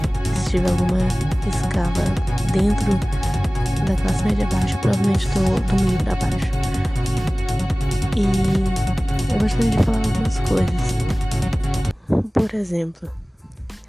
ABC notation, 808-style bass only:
X:1
M:4/4
L:1/16
Q:1/4=141
K:F#m
V:1 name="808-style bass" clef=bass
z2 F,,, F,,, z2 F,,, F,,, z2 F,,, F,,, z2 F,,, F,,, | z2 F,,, F,,, z2 F,,, F,,, z2 F,,, F,,, z2 F,,, F,,, | z2 F,,, F,,, z2 F,,, F,,, z2 F,,, F,,, z4 | z2 F,,, F,,, z2 F,,, F,,, z2 F,,, F,,, z2 F,,, F,,, |
z2 F,,, F,,, z2 F,,, F,,, z2 F,,, F,,, z2 F,,, F,,, | z2 F,,, F,,, z2 F,,, F,,, z2 F,,, F,,, z2 F,,, F,,, | z2 F,,, F,,, z2 F,,, F,,, z2 F,,, F,,, z2 F,,, F,,, |]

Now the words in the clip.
E se tiver alguma escala dentro da classe média baixa, provavelmente estou do meio para baixo. E eu gostaria de falar algumas coisas. Por exemplo,